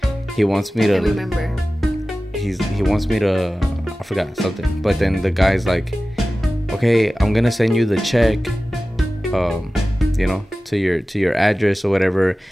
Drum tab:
HH |xxxxxxx|xxxxxxx|xxxxxxx|xxxxxxx|
SD |---oo--|---oo--|---o-o-|---o-oo|
BD |o---o--|o---o--|o---o--|o---o--|

HH |xxxxxxx|xxxxxxx|
SD |---oo-o|---o-o-|
BD |o---o--|o---o--|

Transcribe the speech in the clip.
he wants me to. I like, remember. he's he wants me to. I forgot something. But then the guy's like, "Okay, I'm gonna send you the check, um, you know, to your to your address or whatever.